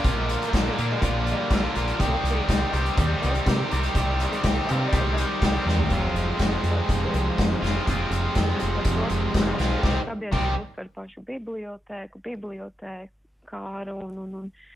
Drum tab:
CC |----------------|----------------|----------------|----------------|
HH |x-xxx-x-x-x-x-xx|x-x-x-xxx-xxx-xx|x-xxx-x-x-x-x---|x-x-x-x-x-x-x-x-|
SD |----o-------o---|----o-------o---|----o-------o-o-|----o-------o-o-|
FT |----------------|----------------|---------------o|----------------|
BD |o---o---o---o---|o---o---o---o---|o---o---o---o---|o---o---o---o---|

CC |----------------|----x-----------|
HH |x-x-x-x-x-x-x-x-|----------------|
SD |----o-------o-o-|o---------------|
FT |----------------|----------------|
BD |o---o---o---o---|o---o-----------|